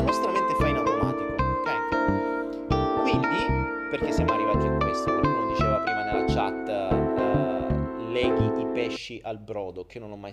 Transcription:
0.00 0.61 A3 loud
0.00 0.61 C4 medium
0.00 0.60 E4 medium
0.00 0.61 G4 loud
0.09 0.35 C5 medium
0.36 0.61 C5 loud
0.59 0.72 C2 loud
0.59 0.83 A#3 medium
0.59 0.84 D4 medium
0.59 0.84 E4 medium
0.59 0.84 A4 medium
0.59 0.86 D5 loud
0.86 1.80 A#3 medium
0.86 1.80 D4 medium
0.86 1.81 E4 medium
0.86 1.81 A4 medium
0.86 1.39 D5 loud
0.86 muted fingered electric bass stroke soft
1.03 1.10 C3 loud
1.29 muted fingered electric bass stroke soft
1.39 1.51 C2 medium
1.39 1.66 C5 loud
1.66 1.90 A#4 medium
1.91 2.62 A#3 medium
1.91 2.63 D4 medium
1.91 2.63 E4 medium
1.91 2.41 A#4 medium
1.91 2.63 C5 medium
1.91 muted fingered electric bass stroke soft
2.08 2.15 G2 loud
2.70 2.82 C2 loud
2.70 2.94 A#3 medium
2.70 2.94 D4 medium
2.70 2.94 E4 medium
2.70 3.20 G4 medium
2.70 2.95 A4 medium
2.96 3.90 A#3 medium
2.96 3.91 D4 medium
2.96 3.91 E4 medium
2.96 3.91 A5 medium
2.96 muted fingered electric bass stroke soft
3.13 3.20 C3 medium
3.24 4.28 A#4 medium
3.39 muted fingered electric bass stroke soft
3.49 3.61 C2 medium
4.01 4.54 A#3 medium
4.01 4.54 D4 medium
4.01 4.10 D#4 medium
4.01 4.53 A4 medium
4.01 muted fingered electric bass stroke soft
4.08 4.52 E4 medium
4.18 4.25 E2 medium
4.29 4.77 C5 loud
4.53 4.86 D2 loud
4.53 5.01 C4 medium
4.53 5.02 E4 medium
4.53 5.02 F#4 medium
4.53 5.02 A4 medium
4.81 5.07 D5 loud
5.06 6.01 C4 medium
5.06 6.01 E4 medium
5.06 6.01 F#4 medium
5.06 6.02 A4 medium
5.06 5.24 D5 medium
5.06 muted fingered electric bass stroke soft
5.23 5.30 D3 loud
5.23 5.61 C5 loud
5.49 muted fingered electric bass stroke soft
5.59 5.71 D2 loud
5.59 5.87 E5 loud
5.87 8.46 F#5 loud
6.12 6.83 C4 medium
6.12 6.84 E4 medium
6.12 6.84 F#4 medium
6.12 6.84 A4 medium
6.12 muted fingered electric bass stroke soft
6.29 6.36 D2 medium
6.91 7.03 D2 loud
6.91 7.15 C4 medium
6.91 7.15 E4 medium
6.91 7.15 F#4 medium
6.91 7.15 A4 loud
7.17 8.12 C4 medium
7.17 8.12 E4 medium
7.17 8.12 F#4 medium
7.17 8.12 C5 loud
7.17 muted fingered electric bass stroke soft
7.34 7.41 D3 loud
7.60 muted fingered electric bass stroke soft
7.70 7.82 D2 loud
8.23 8.94 C4 medium
8.23 8.94 E4 medium
8.23 8.94 F#4 medium
8.23 8.31 G#4 medium
8.23 muted fingered electric bass stroke soft
8.30 8.96 A4 loud
8.40 8.47 A2 medium

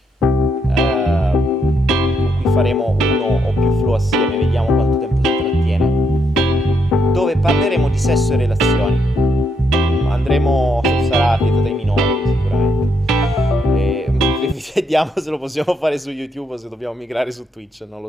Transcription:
0.22 0.45 C2 loud
0.22 0.56 C4 medium
0.22 0.56 E4 medium
0.22 0.56 G4 loud
0.64 0.86 C2 medium
0.77 1.11 C4 medium
0.77 0.92 E4 medium
0.77 1.12 E4 medium
0.77 0.92 G4 medium
0.77 1.12 G4 medium
0.77 0.92 C5 medium
1.06 1.17 E2 medium
1.20 1.42 C2 medium
1.33 1.67 C4 medium
1.33 1.68 E4 medium
1.33 1.68 G4 medium
1.62 1.73 D2 medium
1.76 1.87 C2 medium
1.89 2.12 F1 medium
1.89 2.23 C4 medium
1.89 2.03 E4 medium
1.89 2.24 E4 medium
1.89 2.04 G4 medium
1.89 2.24 G4 medium
1.89 2.04 C5 medium
2.18 2.40 F#1 medium
2.45 2.68 G1 medium
2.45 2.79 B3 medium
2.45 2.80 G4 medium
2.45 2.80 A4 loud
2.88 3.10 G1 medium
3.00 3.35 B3 medium
3.00 3.15 D4 medium
3.00 3.35 G4 medium
3.00 3.15 A4 medium
3.00 3.36 A4 medium
3.00 3.16 B4 medium
3.30 3.40 B1 medium
3.43 3.54 G1 medium
3.57 3.79 A1 medium
3.57 3.91 B3 medium
3.57 3.91 G4 medium
3.57 3.91 A4 medium
3.86 4.08 G1 medium
4.12 4.47 B3 medium
4.12 4.27 D4 medium
4.12 4.47 G4 medium
4.12 4.27 A4 medium
4.12 4.47 A4 medium
4.12 4.27 B4 medium
4.28 muted fingered electric bass stroke soft
4.42 4.63 F1 medium
4.68 4.91 C2 medium
4.68 5.03 C4 loud
4.68 5.03 E4 medium
4.68 5.03 G4 loud
5.11 5.22 C2 medium
5.24 5.58 C4 medium
5.24 5.59 E4 medium
5.24 5.39 E4 medium
5.24 5.39 G4 medium
5.24 5.59 G4 medium
5.24 5.39 C5 medium
5.39 muted fingered electric bass stroke soft
5.53 5.82 E2 medium
5.80 6.03 C2 medium
5.80 6.14 C4 medium
5.80 6.15 E4 medium
5.80 6.15 G4 medium
6.09 6.31 D2 medium
6.36 6.59 F1 medium
6.36 6.70 C4 medium
6.36 6.71 E4 medium
6.36 6.51 E4 medium
6.36 6.51 G4 medium
6.36 6.71 G4 medium
6.36 6.51 C5 medium
6.65 6.87 F#1 medium
6.91 7.15 G1 loud
6.91 7.26 B3 medium
6.91 7.26 G4 medium
6.91 7.27 A4 loud
7.35 7.57 G1 medium
7.48 7.82 B3 medium
7.48 7.63 D4 medium
7.48 7.83 G4 medium
7.48 7.63 A4 medium
7.48 7.83 A4 medium
7.48 7.63 B4 medium
7.77 7.88 B1 medium
7.91 8.02 G1 medium
8.04 8.27 A1 medium
8.04 8.38 B3 medium
8.04 8.39 G4 medium
8.04 8.39 A4 medium
8.33 8.55 G1 medium
8.60 8.83 A#1 medium
8.60 8.95 B3 medium
8.60 8.75 D4 medium
8.60 8.95 G4 medium
8.60 8.75 A4 medium
8.60 8.95 A4 medium
8.60 8.75 B4 medium
8.89 9.11 B1 medium
9.16 9.39 C2 medium
9.16 9.50 C4 medium
9.16 9.51 E4 medium
9.16 9.51 G4 medium
9.59 9.73 C2 medium
9.72 9.95 E2 medium
9.72 10.06 C4 medium
9.72 9.87 E4 medium
9.72 10.07 E4 medium
9.72 9.87 G4 medium
9.72 10.07 G4 medium
9.72 9.87 C5 medium
10.01 10.23 C2 medium
10.28 10.58 D2 medium
10.28 10.63 C4 medium
10.28 10.63 E4 medium
10.28 10.63 G4 medium
10.58 10.80 C2 medium
10.84 11.07 F1 medium
10.84 11.18 C4 medium
10.84 11.19 E4 medium
10.84 10.99 E4 medium
10.84 11.19 G4 medium
10.84 10.99 G4 medium
10.84 11.00 C5 medium
11.13 11.36 F#1 medium
11.13 11.24 E4 medium
11.13 11.24 G4 medium
11.13 11.25 C5 medium
11.40 11.64 G1 loud
11.40 11.75 B3 medium
11.40 11.75 G4 medium
11.40 11.76 A4 medium
11.84 12.05 G1 medium
11.96 12.31 B3 medium
11.96 12.12 D4 medium
11.96 12.31 G4 medium
11.96 12.31 A4 medium
11.96 12.12 A4 medium
11.96 12.12 B4 medium
12.25 12.36 B1 medium
12.39 12.50 G1 medium
12.53 12.76 A1 medium
12.53 12.87 B3 medium
12.53 12.81 G4 medium
12.53 12.82 A4 medium
12.82 13.03 G1 medium
13.09 13.31 A#1 medium
13.09 13.23 D4 medium
13.09 13.23 A4 medium
13.09 13.23 B4 soft
13.09 13.24 B4 medium
13.09 13.23 G5 medium
13.23 13.37 A4 medium
13.23 13.36 F5 medium
13.37 13.59 B1 medium
13.37 13.51 G4 medium
13.37 13.51 E5 medium
13.51 13.78 F4 soft
13.51 13.78 D5 medium
13.64 13.87 C2 medium
13.64 13.98 C4 medium
13.64 13.99 E4 medium
13.64 13.99 G4 medium
14.07 14.29 C2 medium
14.20 14.52 C4 medium
14.20 14.52 E4 medium
14.20 14.35 E4 medium
14.20 14.52 G4 medium
14.20 14.35 G4 medium
14.20 14.36 C5 medium

